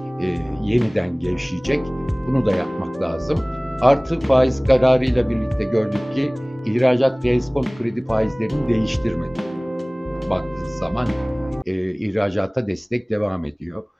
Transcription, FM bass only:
0.38 0.77 A1 medium
1.24 1.46 G1 medium
1.66 2.47 F1 loud
3.20 4.01 G1 medium
4.05 4.21 A1 medium
4.23 4.67 C#2 medium
4.66 5.10 G1 medium
5.08 5.48 C2 loud
7.24 7.62 A1 medium
8.09 8.32 G1 medium
8.52 9.33 F1 loud
10.05 10.87 G1 medium
10.91 11.07 A1 medium
11.09 11.31 C2 loud
11.34 11.50 B1 medium
11.51 11.62 G1 loud

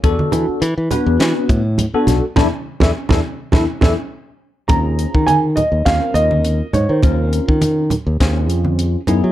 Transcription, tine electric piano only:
0.04 0.62 B3 medium
0.04 0.62 D4 medium
0.04 0.62 F#4 medium
0.04 0.63 A4 loud
0.91 1.61 B3 medium
0.91 1.61 D4 medium
0.91 1.61 F#4 medium
0.91 1.61 B4 medium
1.94 2.24 B3 medium
1.94 2.24 D4 medium
1.94 2.24 F#4 medium
1.94 2.23 A4 medium
2.37 2.47 D4 loud
2.37 2.47 E4 loud
2.37 2.47 A4 medium
2.81 2.90 D4 medium
2.81 2.90 E4 loud
2.81 2.90 A4 medium
3.11 3.19 D4 medium
3.11 3.19 E4 medium
3.11 3.19 A4 medium
3.53 3.63 D4 medium
3.53 3.63 E4 medium
3.53 3.63 A4 medium
3.83 3.93 D4 loud
3.83 3.93 E4 medium
3.83 3.93 A4 medium
4.69 5.49 C4 medium
4.69 5.49 C#4 medium
4.69 5.49 F4 medium
4.69 5.49 G#4 medium
5.86 6.66 C4 medium
5.86 6.66 C#4 medium
5.86 6.66 F4 medium
5.86 6.66 A#4 medium
7.03 7.83 C4 medium
7.03 7.83 C#4 medium
7.03 7.83 F4 medium
7.03 7.83 A#4 medium
8.20 9.00 C4 medium
8.20 9.00 C#4 medium
8.20 9.00 F4 medium
8.20 9.00 G#4 medium
9.08 9.31 B3 medium
9.08 9.31 D#4 medium
9.08 9.31 E4 medium
9.08 9.31 G#4 medium

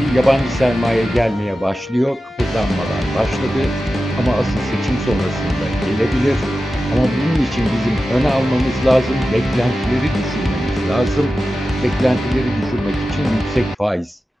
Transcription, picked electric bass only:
0.08 0.20 A#1 medium
0.23 0.36 A#1 medium
0.39 0.51 A#1 medium
0.55 0.67 A#1 medium
0.70 0.82 A#1 medium
0.86 0.98 A#1 loud
1.02 1.14 A#1 medium
2.40 2.54 G1 loud
2.56 2.70 G1 medium
2.72 2.85 G1 medium
2.87 3.01 G1 medium
3.02 3.16 D2 medium
3.18 3.32 G1 medium
3.34 3.61 F1 loud
3.64 3.91 G1 loud
3.95 4.09 G1 medium
4.11 4.25 G1 medium
4.26 4.40 G1 medium
4.43 4.56 B1 medium
4.57 4.71 C2 loud
4.72 4.86 G2 loud
4.88 5.02 G1 loud
5.04 5.18 G1 medium
5.19 5.33 G1 medium
5.35 5.48 G1 medium
5.50 5.64 D2 loud
5.66 5.80 G1 medium
5.82 6.09 F1 loud
6.12 6.40 G1 loud
6.43 6.57 G1 medium
6.60 6.73 G1 medium
6.74 6.88 G1 loud
6.90 7.03 B1 loud
7.04 7.18 C2 medium
7.20 7.34 G2 loud
7.35 7.49 C2 loud
7.51 7.65 C2 medium
7.67 7.81 C2 medium
7.82 7.96 C2 medium
7.97 8.11 G2 loud
8.14 8.27 C2 medium
8.28 8.56 A1 loud
8.60 8.88 C2 loud
8.91 9.04 C2 medium
9.07 9.20 C2 medium
9.22 9.36 C2 loud
9.38 9.51 C2 medium
9.54 9.67 C2 loud
9.70 9.83 G2 loud
9.84 9.97 G1 loud
10.00 10.14 G1 medium
10.15 10.28 G1 medium
10.31 10.44 G1 medium
10.46 10.59 D2 medium
10.61 10.75 G1 loud
10.76 11.04 F1 loud
11.07 11.35 G1 loud
11.38 11.52 G1 medium
11.55 11.68 G1 medium
11.69 11.83 G1 loud
11.86 11.99 G1 loud
12.01 12.14 G1 loud
12.16 12.30 D2 medium
12.32 12.41 G1 loud
12.48 12.57 G1 medium
12.63 12.73 G1 medium
12.78 12.88 G1 medium
12.94 13.04 G1 loud
13.10 13.19 G1 loud
13.26 13.35 G1 loud
13.41 13.50 G1 medium
13.56 13.65 G1 loud
13.72 13.75 G1 medium

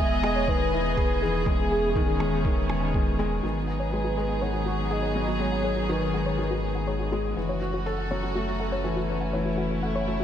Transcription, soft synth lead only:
0.00 0.25 E5 loud
0.24 0.37 D#5 loud
0.35 0.50 C#5 loud
0.49 1.24 B4 loud
1.22 2.94 G#4 medium
3.43 4.43 B4 medium
4.42 4.94 F#5 loud
4.92 5.43 D#5 loud
5.41 5.91 C#5 loud
5.90 7.13 B4 medium

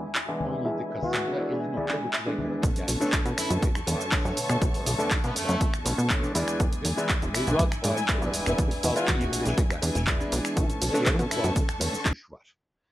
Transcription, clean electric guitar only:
0.15 muted clean electric guitar stroke medium
0.28 muted clean electric guitar stroke soft
0.52 muted clean electric guitar stroke soft
0.65 0.77 E4 loud
0.65 0.78 G#4 loud
0.65 0.78 E5 loud
0.90 muted clean electric guitar stroke medium
1.02 muted clean electric guitar stroke soft
1.39 1.58 E4 medium
1.39 1.58 G#4 medium
1.39 1.58 D5 medium
1.76 1.88 E4 loud
1.76 1.95 G#4 loud
1.76 1.95 D5 loud
1.89 2.12 G#5 medium
2.13 2.16 E5 medium
2.13 muted clean electric guitar stroke medium
2.26 muted clean electric guitar stroke soft
2.51 muted clean electric guitar stroke soft
2.63 muted clean electric guitar stroke loud
2.75 muted clean electric guitar stroke soft
3.00 3.19 D4 medium
3.00 3.19 A4 medium
3.00 3.19 B4 medium
3.00 3.19 C#5 medium
3.37 muted clean electric guitar stroke medium
3.50 muted clean electric guitar stroke soft
3.87 muted clean electric guitar stroke loud
3.99 muted clean electric guitar stroke soft
4.11 4.37 D4 medium
4.11 4.37 A4 medium
4.11 4.37 B4 medium
4.11 4.37 C#5 loud
4.61 muted clean electric guitar stroke loud
4.74 muted clean electric guitar stroke soft
4.98 5.17 D4 medium
4.98 5.17 A4 medium
4.98 5.17 B4 medium
4.98 5.18 D5 medium
5.35 muted clean electric guitar stroke loud
5.48 muted clean electric guitar stroke soft
5.85 muted clean electric guitar stroke loud
5.98 muted clean electric guitar stroke soft
6.10 6.34 D4 medium
6.10 6.35 A4 medium
6.10 6.34 B4 medium
6.10 6.35 C#5 loud
6.35 6.65 E4 loud
6.35 6.65 G#4 medium
6.35 6.65 B4 medium
6.35 6.65 D5 loud
6.72 muted clean electric guitar stroke soft
6.97 7.16 E4 medium
6.97 7.16 G#4 medium
6.97 7.16 B4 medium
6.97 7.16 D5 medium
7.34 muted clean electric guitar stroke medium
7.47 muted clean electric guitar stroke soft
7.59 muted clean electric guitar stroke soft
7.84 muted clean electric guitar stroke loud
7.96 muted clean electric guitar stroke soft
8.09 8.33 E4 medium
8.09 8.34 G#4 medium
8.09 8.34 B4 medium
8.09 8.34 D5 loud
8.58 muted clean electric guitar stroke loud
8.71 muted clean electric guitar stroke soft
8.96 9.14 E4 medium
8.96 9.14 G#4 medium
8.96 9.14 B4 medium
8.96 9.15 D5 medium
9.32 muted clean electric guitar stroke medium
9.45 muted clean electric guitar stroke soft
9.82 muted clean electric guitar stroke loud
9.95 muted clean electric guitar stroke soft
10.07 10.32 E4 medium
10.07 10.32 G#4 medium
10.07 10.32 B4 medium
10.07 10.32 D5 loud
10.56 muted clean electric guitar stroke loud
10.69 muted clean electric guitar stroke soft
10.94 11.12 D4 medium
10.94 11.13 A4 medium
10.94 11.13 B4 medium
10.94 11.13 C#5 medium
11.31 muted clean electric guitar stroke loud
11.43 muted clean electric guitar stroke soft
11.80 muted clean electric guitar stroke loud
11.93 muted clean electric guitar stroke soft
12.05 12.13 D4 medium
12.05 12.13 A4 medium
12.05 12.13 B4 medium
12.05 12.13 D5 loud

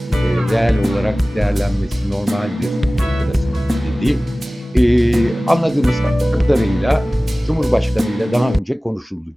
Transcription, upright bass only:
0.13 1.37 B1 loud
1.41 1.83 A1 medium
1.92 2.21 B1 medium
2.98 3.28 C#2 loud
3.35 3.94 C#2 loud
4.06 4.35 B1 medium
4.77 5.24 C#2 medium
5.84 7.08 B1 loud
7.12 7.54 A1 medium
7.63 7.92 B1 medium

